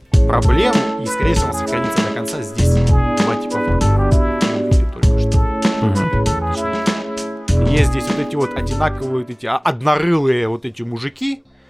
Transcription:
0.12 upright bass A1, vibraphone A3 C#4 E4 G#4 C#5, kick, closed hi-hat
0.42 muted trumpet A4, kick, closed hi-hat, shaker
0.59 vibraphone A3 C#4 E4 A4 C#5
0.73 snare, closed hi-hat
1.06 muted trumpet B4, shaker
1.20 upright bass A1, vibraphone A3 C#4 E4 G#4 C#5
1.36 upright bass E2, muted trumpet A4, closed hi-hat
1.53 muted trumpet G#4
1.67 muted trumpet E4, shaker
1.84 snare
1.96 snare, closed hi-hat
2.28 closed hi-hat, shaker
2.58 upright bass E1, vibraphone B3 D4 E4 G#4 D5, closed hi-hat
2.76 snare
2.87 muted trumpet G#4, kick, closed hi-hat, shaker
3.04 vibraphone B3 D4 E4 G#4 D5
3.17 snare, closed hi-hat
3.50 muted trumpet B4, shaker
3.67 upright bass E1
3.79 upright bass G1, vibraphone B3 D4 F#4 G4 D5, muted trumpet A4, closed hi-hat
3.99 muted trumpet G4
4.11 muted trumpet E4, kick, shaker
4.26 vibraphone B3 D4 F#4 G4 D5
4.41 snare, closed hi-hat
4.71 kick, closed hi-hat, shaker
5.01 upright bass A1, vibraphone A3 C#4 E4 G#4 C#5, kick, closed hi-hat
5.32 muted trumpet A4, kick, closed hi-hat, shaker
5.49 vibraphone A3 C#4 E4 A4 C#5
5.62 snare, closed hi-hat
5.95 muted trumpet B4, shaker
6.10 upright bass A1, vibraphone A3 C#4 E4 G#4 C#5
6.25 upright bass E2, muted trumpet A4, closed hi-hat
6.41 muted trumpet G#4
6.57 muted trumpet E4, shaker
6.73 snare
6.86 snare, closed hi-hat
7.18 closed hi-hat, shaker
7.48 upright bass E1, vibraphone B3 D4 E4 G#4 D5, closed hi-hat
7.66 snare
7.77 muted trumpet G#4, kick, closed hi-hat, shaker
7.94 vibraphone B3 D4 E4 G#4 D5
8.07 snare, closed hi-hat
8.39 muted trumpet B4, shaker
8.57 upright bass E1
8.68 upright bass G1, vibraphone B3 D4 F#4 G4 D5, muted trumpet A4, closed hi-hat
8.86 muted trumpet G4
9.00 muted trumpet E4, shaker
9.16 vibraphone B3 D4 F#4 G4 D5
9.31 closed hi-hat
9.63 snare, closed hi-hat, shaker
9.80 snare

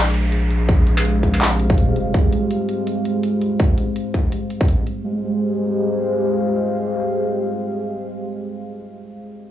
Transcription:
Already playing: sub bass A#1, ambient pad G#3 G4 C5 F5, downlifter
0.14 closed hi-hat
0.32 closed hi-hat
0.51 closed hi-hat
0.69 kick, closed hi-hat
0.87 closed hi-hat
0.97 struck metal
1.05 closed hi-hat
1.23 sub bass A#1, kick, closed hi-hat
1.34 struck metal
1.42 clap, closed hi-hat
1.60 closed hi-hat
1.70 kick
1.78 sub bass D#1, closed hi-hat
1.96 sub bass F1, closed hi-hat
2.14 kick, closed hi-hat
2.32 closed hi-hat
2.51 closed hi-hat
2.69 closed hi-hat
2.87 closed hi-hat
3.05 closed hi-hat
3.23 closed hi-hat
3.41 closed hi-hat
3.60 kick, closed hi-hat
3.78 closed hi-hat
3.96 closed hi-hat
4.14 kick, closed hi-hat
4.32 closed hi-hat
4.50 closed hi-hat
4.61 kick
4.69 closed hi-hat
4.87 closed hi-hat
5.05 ambient pad G#3
5.11 ambient pad G4
5.17 ambient pad C5
5.22 ambient pad F5

